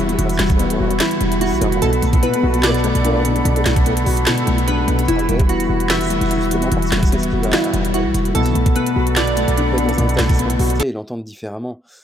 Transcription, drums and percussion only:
0.09 closed hi-hat soft
0.19 closed hi-hat medium
0.29 closed hi-hat medium
0.38 snare loud
0.38 clap medium
0.38 closed hi-hat medium
0.50 kick loud
0.50 closed hi-hat medium
0.59 closed hi-hat medium
0.70 closed hi-hat medium
0.91 closed hi-hat medium
0.99 snare loud
0.99 clap loud
0.99 closed hi-hat medium
1.11 closed hi-hat medium
1.21 closed hi-hat medium
1.32 closed hi-hat medium
1.41 closed hi-hat medium
1.61 closed hi-hat medium
1.72 closed hi-hat medium
1.82 closed hi-hat medium
1.93 closed hi-hat medium
2.02 closed hi-hat medium
2.13 kick loud
2.13 closed hi-hat medium
2.23 closed hi-hat medium
2.34 closed hi-hat medium
2.54 closed hi-hat medium
2.63 snare loud
2.63 clap loud
2.63 closed hi-hat medium
2.74 closed hi-hat medium
2.84 closed hi-hat medium
2.95 closed hi-hat medium
3.05 closed hi-hat medium
3.25 closed hi-hat medium
3.36 closed hi-hat medium
3.45 closed hi-hat medium
3.56 closed hi-hat medium
3.65 snare loud
3.65 clap medium
3.65 closed hi-hat medium
3.76 kick loud
3.76 closed hi-hat medium
3.86 closed hi-hat medium
3.97 closed hi-hat medium
4.06 open hi-hat medium
4.17 closed hi-hat medium
4.26 snare loud
4.26 clap loud
4.26 closed hi-hat medium
4.38 closed hi-hat medium
4.47 closed hi-hat medium
4.58 closed hi-hat medium
4.68 closed hi-hat medium
4.88 closed hi-hat medium
4.99 closed hi-hat medium
5.08 closed hi-hat medium
5.19 closed hi-hat medium
5.29 closed hi-hat medium
5.39 kick loud
5.39 closed hi-hat medium
5.49 closed hi-hat medium
5.60 closed hi-hat medium
5.80 closed hi-hat medium
5.89 snare loud
5.89 clap loud
5.89 closed hi-hat medium
6.01 closed hi-hat medium
6.10 closed hi-hat medium
6.21 closed hi-hat medium
6.31 closed hi-hat medium
6.51 closed hi-hat medium
6.62 closed hi-hat medium
6.72 closed hi-hat medium
6.82 closed hi-hat medium
6.91 snare loud
6.91 clap medium
6.91 closed hi-hat medium
7.03 kick loud
7.03 closed hi-hat medium
7.12 closed hi-hat medium
7.23 closed hi-hat medium
7.43 closed hi-hat medium
7.52 snare loud
7.52 clap loud
7.52 closed hi-hat medium
7.64 closed hi-hat medium
7.74 closed hi-hat medium
7.85 closed hi-hat medium
7.94 closed hi-hat medium
8.14 closed hi-hat medium
8.25 closed hi-hat medium
8.35 closed hi-hat medium
8.46 closed hi-hat medium
8.55 closed hi-hat medium
8.66 kick loud
8.66 closed hi-hat medium
8.76 closed hi-hat medium
8.86 closed hi-hat medium
9.07 closed hi-hat medium
9.16 snare loud
9.16 clap loud
9.16 closed hi-hat medium
9.27 closed hi-hat medium
9.37 closed hi-hat medium
9.48 closed hi-hat medium
9.57 closed hi-hat medium
9.78 closed hi-hat medium
9.89 closed hi-hat medium
9.98 closed hi-hat medium
10.09 closed hi-hat medium
10.18 snare medium
10.18 clap medium
10.18 closed hi-hat medium
10.29 kick loud
10.29 closed hi-hat medium
10.39 closed hi-hat medium
10.50 closed hi-hat medium
10.59 open hi-hat medium
10.70 closed hi-hat medium
10.80 snare medium
10.80 closed hi-hat medium

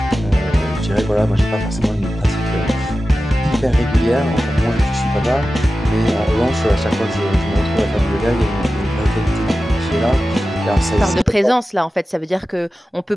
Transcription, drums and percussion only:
0.10 snare loud
0.10 open hi-hat medium
0.32 kick loud
0.32 open hi-hat medium
0.54 kick loud
0.54 open hi-hat medium
0.75 open hi-hat medium
0.96 snare loud
0.96 open hi-hat medium
1.18 open hi-hat medium
1.39 kick loud
1.39 open hi-hat medium
1.60 open hi-hat medium
1.82 snare loud
1.82 open hi-hat medium
2.04 open hi-hat medium
2.25 kick loud
2.25 open hi-hat medium
2.46 open hi-hat medium
2.68 snare loud
2.68 open hi-hat medium
2.89 open hi-hat medium
3.10 kick loud
3.10 open hi-hat medium
3.31 kick loud
3.31 open hi-hat medium
3.52 snare loud
3.52 open hi-hat medium
3.73 kick loud
3.73 open hi-hat medium
3.94 kick loud
3.94 open hi-hat medium
4.16 open hi-hat medium
4.36 snare loud
4.36 open hi-hat medium
4.58 kick medium
4.58 open hi-hat medium
4.70 snare soft
4.79 kick loud
4.79 open hi-hat medium
5.00 open hi-hat medium
5.23 snare medium
5.43 mid tom medium
5.55 snare medium
5.63 kick loud
5.63 open hi-hat medium
5.85 kick medium
5.85 open hi-hat soft
6.06 snare loud
6.06 open hi-hat medium
6.27 kick medium
6.27 open hi-hat medium
6.48 open hi-hat medium
6.70 kick medium
6.70 open hi-hat soft
6.91 snare loud
6.91 open hi-hat medium
7.12 open hi-hat medium
7.33 kick loud
7.33 open hi-hat medium
7.56 kick medium
7.56 open hi-hat medium
7.77 snare loud
7.77 open hi-hat medium
7.99 kick medium
7.99 open hi-hat medium
8.20 open hi-hat medium
8.41 kick medium
8.41 open hi-hat medium
8.63 snare loud
8.63 open hi-hat medium
8.85 open hi-hat medium
9.06 kick loud
9.06 open hi-hat medium
9.27 kick medium
9.27 open hi-hat medium
9.48 snare loud
9.48 open hi-hat medium
9.69 kick medium
9.69 open hi-hat soft
9.92 open hi-hat medium
10.13 kick medium
10.13 open hi-hat medium
10.34 snare loud
10.34 open hi-hat medium
10.56 open hi-hat medium
10.77 kick loud
10.77 open hi-hat medium
10.97 kick medium
10.97 open hi-hat medium
11.19 open hi-hat medium

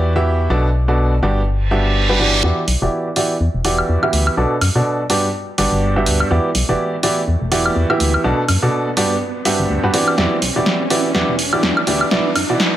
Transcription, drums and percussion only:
2.68 open hi-hat loud
3.16 open hi-hat loud
3.65 open hi-hat loud
3.79 high woodblock medium
4.03 high woodblock medium
4.13 open hi-hat loud
4.27 high woodblock medium
4.61 open hi-hat loud
4.61 high woodblock medium
5.10 open hi-hat loud
5.58 open hi-hat loud
6.06 open hi-hat loud
6.20 high woodblock medium
6.55 open hi-hat loud
7.03 open hi-hat loud
7.52 open hi-hat loud
7.66 high woodblock medium
7.90 high woodblock medium
8.00 open hi-hat loud
8.14 high woodblock medium
8.48 open hi-hat loud
8.48 high woodblock medium
8.97 open hi-hat loud
9.45 open hi-hat loud
9.94 open hi-hat loud
10.08 high woodblock medium
10.18 snare soft
10.42 open hi-hat loud
10.66 snare medium
10.90 open hi-hat loud
11.15 snare medium
11.39 open hi-hat loud
11.53 high woodblock medium
11.63 snare medium
11.77 high woodblock medium
11.87 open hi-hat loud
12.01 high woodblock medium
12.11 snare medium
12.36 open hi-hat loud
12.36 high woodblock medium
12.60 snare medium

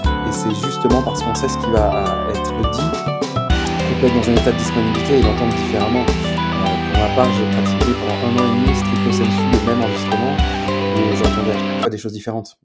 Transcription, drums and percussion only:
0.04 kick loud
0.04 closed hi-hat medium
0.34 closed hi-hat medium
0.62 closed hi-hat medium
0.90 kick medium
0.90 snare loud
0.90 closed hi-hat medium
1.19 closed hi-hat medium
1.48 closed hi-hat medium
1.77 kick loud
1.77 closed hi-hat medium
2.06 closed hi-hat medium
2.34 closed hi-hat medium
2.63 kick medium
2.79 snare medium
2.93 snare medium
3.06 mid tom medium
3.21 snare medium
3.36 floor tom medium
3.50 kick loud
3.50 crash loud
3.79 ride medium
4.08 ride medium
4.36 kick medium
4.36 snare loud
4.36 ride loud
4.66 ride medium
4.95 ride medium
5.22 kick loud
5.22 ride medium
5.51 ride medium
5.80 ride medium
6.08 kick medium
6.08 snare loud
6.08 ride loud
6.37 ride medium
6.66 ride medium
6.95 kick loud
6.95 crash medium
7.24 ride medium
7.52 ride medium
7.81 kick medium
7.81 snare loud
7.81 ride loud
8.09 ride medium
8.38 ride medium
8.66 kick loud
8.66 ride medium
8.96 ride medium
9.25 ride medium
9.53 kick medium
9.53 snare loud
9.53 ride loud
9.82 ride medium
10.11 ride medium
10.39 kick loud
10.39 crash medium
10.68 ride medium
10.96 ride medium
11.24 kick medium
11.24 snare loud
11.24 ride loud
11.53 ride medium
11.82 ride medium

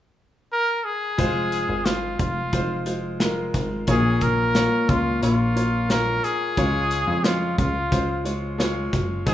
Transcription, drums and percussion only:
1.19 kick medium
1.19 closed hi-hat medium
1.52 closed hi-hat medium
1.86 snare medium
1.86 closed hi-hat medium
2.19 kick medium
2.19 closed hi-hat medium
2.53 kick medium
2.53 closed hi-hat medium
2.86 closed hi-hat medium
3.20 snare medium
3.20 closed hi-hat medium
3.54 kick medium
3.54 snare soft
3.54 closed hi-hat medium
3.87 kick medium
3.87 closed hi-hat medium
4.21 kick medium
4.21 closed hi-hat medium
4.55 snare medium
4.55 closed hi-hat medium
4.89 kick medium
4.89 closed hi-hat medium
5.23 closed hi-hat medium
5.57 closed hi-hat medium
5.90 snare loud
5.90 closed hi-hat medium
6.24 closed hi-hat medium
6.57 kick medium
6.57 closed hi-hat medium
6.91 closed hi-hat medium
7.24 snare medium
7.24 closed hi-hat medium
7.58 kick medium
7.58 closed hi-hat medium
7.92 kick medium
7.92 closed hi-hat medium
8.25 closed hi-hat medium
8.60 snare medium
8.60 closed hi-hat medium
8.93 kick medium
8.93 snare soft
8.93 closed hi-hat medium
9.27 kick medium
9.27 closed hi-hat medium

